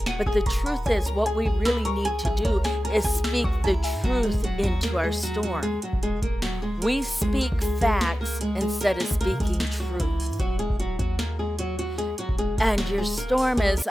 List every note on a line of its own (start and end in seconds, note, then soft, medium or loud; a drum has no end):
0.00 0.25 D#1 loud
0.00 0.26 D#5 medium
0.00 0.45 A#5 medium
0.06 0.23 F#4 medium
0.06 0.22 F#5 loud
0.06 0.86 D#7 medium
0.06 snare loud
0.06 closed hi-hat medium
0.26 0.45 D#1 loud
0.26 0.43 G#4 medium
0.26 0.42 G#5 medium
0.26 0.86 D#6 medium
0.26 kick medium
0.46 0.84 D#1 loud
0.46 0.84 A#4 medium
0.46 0.84 A#5 medium
0.46 0.86 A#5 loud
0.46 0.65 C#6 medium
0.46 kick loud
0.46 closed hi-hat medium
0.66 0.86 F#5 medium
0.66 0.85 B5 medium
0.66 closed hi-hat medium
0.86 1.43 C#2 loud
0.86 1.02 G#4 medium
0.86 1.85 C#5 loud
0.86 1.02 G#5 loud
0.86 kick loud
0.86 closed hi-hat medium
1.05 1.22 A#4 medium
1.05 1.22 A#5 medium
1.05 closed hi-hat medium
1.26 1.42 G#4 medium
1.26 1.41 G#5 medium
1.26 2.04 G#5 medium
1.26 closed hi-hat medium
1.45 2.22 C#2 loud
1.45 1.62 G#4 medium
1.45 1.61 G#5 medium
1.45 kick loud
1.65 1.82 B4 medium
1.65 1.81 B5 medium
1.65 2.65 E6 medium
1.65 snare loud
1.65 closed hi-hat medium
1.85 2.01 A#4 medium
1.85 2.01 A#5 medium
1.85 2.85 C#6 medium
1.85 closed hi-hat medium
2.05 2.21 G#4 medium
2.05 2.83 G#5 medium
2.05 2.21 G#5 medium
2.05 closed hi-hat medium
2.25 2.44 B1 loud
2.25 2.41 G#4 medium
2.25 3.24 E5 medium
2.25 2.41 G#5 medium
2.25 kick loud
2.25 closed hi-hat medium
2.45 3.02 C#2 loud
2.45 2.61 A#4 medium
2.45 3.44 C#5 loud
2.45 2.61 A#5 loud
2.45 kick loud
2.45 closed hi-hat medium
2.64 2.81 G#4 medium
2.64 2.80 G#5 medium
2.64 snare loud
2.64 closed hi-hat medium
2.85 3.01 A#4 medium
2.85 3.63 G#5 medium
2.85 3.00 A#5 loud
2.85 closed hi-hat medium
3.04 3.43 C#2 loud
3.04 3.42 G#4 medium
3.04 3.42 G#5 medium
3.04 kick medium
3.04 closed hi-hat soft
3.15 closed hi-hat medium
3.24 4.04 E6 medium
3.24 snare loud
3.24 closed hi-hat medium
3.44 3.63 C#2 loud
3.44 3.60 F#4 medium
3.44 3.60 F#5 medium
3.44 4.04 C#6 medium
3.44 kick loud
3.64 3.96 C#2 loud
3.64 4.02 E4 medium
3.64 4.02 E5 medium
3.64 4.04 G#5 loud
3.64 3.83 A#5 medium
3.64 kick loud
3.64 closed hi-hat medium
3.84 4.04 E5 medium
3.84 4.03 G#5 medium
3.84 closed hi-hat medium
3.94 4.03 G#2 medium
4.04 4.33 D#1 loud
4.04 4.20 F#3 medium
4.04 4.20 F#4 loud
4.04 kick loud
4.04 closed hi-hat medium
4.23 4.40 G#3 medium
4.23 4.39 G#4 medium
4.23 closed hi-hat medium
4.34 4.62 D#1 loud
4.34 kick medium
4.44 4.60 F#3 medium
4.44 4.59 F#4 medium
4.44 closed hi-hat medium
4.63 5.79 D#2 loud
4.63 4.80 F#3 medium
4.63 4.79 F#4 medium
4.63 kick medium
4.63 closed hi-hat medium
4.83 4.99 A#3 medium
4.83 4.99 A#4 medium
4.83 snare loud
4.83 closed hi-hat medium
5.03 5.20 G#3 medium
5.03 5.19 G#4 medium
5.23 5.39 F#3 medium
5.23 5.39 F#4 medium
5.23 closed hi-hat medium
5.43 5.59 F#3 medium
5.43 5.59 F#4 medium
5.43 closed hi-hat medium
5.63 5.79 G#3 medium
5.63 5.78 G#4 loud
5.63 closed hi-hat medium
5.82 5.99 F#3 medium
5.82 5.99 F#4 medium
5.82 closed hi-hat medium
5.93 6.14 D#1 loud
5.93 kick medium
6.03 6.19 G#3 medium
6.03 6.18 G#4 loud
6.03 closed hi-hat medium
6.13 6.22 F#1 medium
6.22 7.18 D#1 loud
6.22 6.39 A#3 medium
6.22 6.38 A#4 medium
6.22 kick medium
6.22 closed hi-hat medium
6.42 6.59 F#3 medium
6.42 6.58 F#4 loud
6.42 snare loud
6.42 closed hi-hat medium
6.62 6.78 G#3 medium
6.62 6.78 G#4 medium
6.82 7.20 A#3 medium
6.82 7.19 A#4 medium
6.82 closed hi-hat medium
7.02 open hi-hat medium
7.22 7.51 C#2 loud
7.22 7.38 G#3 medium
7.22 7.37 G#4 loud
7.22 kick loud
7.22 closed hi-hat medium
7.41 7.58 A#3 medium
7.41 7.57 A#4 medium
7.41 closed hi-hat medium
7.52 7.80 C#2 loud
7.52 kick medium
7.61 7.78 G#3 medium
7.61 7.77 G#4 medium
7.61 closed hi-hat medium
7.81 8.96 C#2 loud
7.81 7.97 G#3 medium
7.81 7.97 G#4 medium
7.81 kick medium
7.81 closed hi-hat medium
8.01 8.18 B3 medium
8.01 8.17 B4 medium
8.01 snare loud
8.01 closed hi-hat medium
8.21 8.37 A#3 medium
8.21 8.37 A#4 medium
8.41 8.57 G#3 medium
8.41 8.57 G#4 medium
8.41 closed hi-hat medium
8.61 8.77 G#3 medium
8.61 8.77 G#4 medium
8.61 closed hi-hat medium
8.81 8.97 A#3 medium
8.81 8.97 A#4 loud
8.81 closed hi-hat medium
9.00 9.17 G#3 medium
9.00 9.16 G#4 medium
9.00 snare loud
9.00 closed hi-hat medium
9.11 9.32 C#2 loud
9.11 kick medium
9.21 9.37 A#3 medium
9.21 9.36 A#4 medium
9.21 closed hi-hat medium
9.31 9.40 C#3 medium
9.40 9.97 C#2 loud
9.40 9.78 G#3 medium
9.40 9.78 G#4 medium
9.40 kick medium
9.40 closed hi-hat medium
9.47 closed hi-hat medium
9.53 closed hi-hat medium
9.60 snare loud
9.60 closed hi-hat medium
9.67 closed hi-hat medium
9.73 closed hi-hat medium
9.80 9.96 F#3 medium
9.80 9.96 F#4 medium
10.00 10.32 C#2 loud
10.00 10.38 E3 medium
10.00 10.37 E4 medium
10.00 kick medium
10.00 closed hi-hat medium
10.20 closed hi-hat medium
10.20 open hi-hat medium
10.26 10.39 G#2 loud
10.26 closed hi-hat medium
10.33 closed hi-hat soft
10.40 10.69 D#1 loud
10.40 10.56 F#3 medium
10.40 10.55 F#4 loud
10.40 kick loud
10.40 closed hi-hat medium
10.59 10.75 G#3 medium
10.59 10.75 G#4 medium
10.59 closed hi-hat medium
10.70 10.98 D#1 loud
10.70 kick medium
10.80 10.96 F#3 medium
10.80 10.95 F#4 medium
10.80 closed hi-hat medium
10.99 12.14 D#2 loud
10.99 11.15 F#3 medium
10.99 11.15 F#4 medium
10.99 kick medium
10.99 closed hi-hat medium
11.19 11.35 A#3 medium
11.19 11.35 A#4 medium
11.19 snare loud
11.19 closed hi-hat medium
11.39 11.55 G#3 medium
11.39 11.55 G#4 medium
11.59 11.75 F#3 medium
11.59 11.75 F#4 medium
11.59 closed hi-hat medium
11.79 11.95 F#3 medium
11.79 11.94 F#4 medium
11.79 closed hi-hat medium
11.98 12.14 G#3 medium
11.98 12.14 G#4 loud
11.98 closed hi-hat medium
12.18 12.35 F#3 medium
12.18 12.34 F#4 medium
12.18 closed hi-hat medium
12.29 12.50 D#1 loud
12.29 kick medium
12.38 12.55 G#3 medium
12.38 12.54 G#4 medium
12.38 closed hi-hat medium
12.49 12.58 F#1 loud
12.58 13.54 D#1 loud
12.58 12.74 A#3 medium
12.58 12.74 A#4 medium
12.58 kick medium
12.58 closed hi-hat medium
12.78 12.94 F#3 medium
12.78 12.94 F#4 loud
12.78 snare loud
12.78 closed hi-hat medium
12.98 13.14 G#3 medium
12.98 13.14 G#4 medium
13.18 13.55 A#3 medium
13.18 13.55 A#4 medium
13.18 closed hi-hat medium
13.38 open hi-hat medium
13.57 13.82 C#2 loud
13.57 13.74 G#3 medium
13.57 13.73 G#4 loud
13.57 kick loud
13.57 closed hi-hat medium
13.77 13.82 A#3 medium
13.77 13.82 A#4 medium
13.77 closed hi-hat medium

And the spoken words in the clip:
But the truth is, what we really need to do is speak the truth into our storm. We speak facts instead of speaking truth and your storm is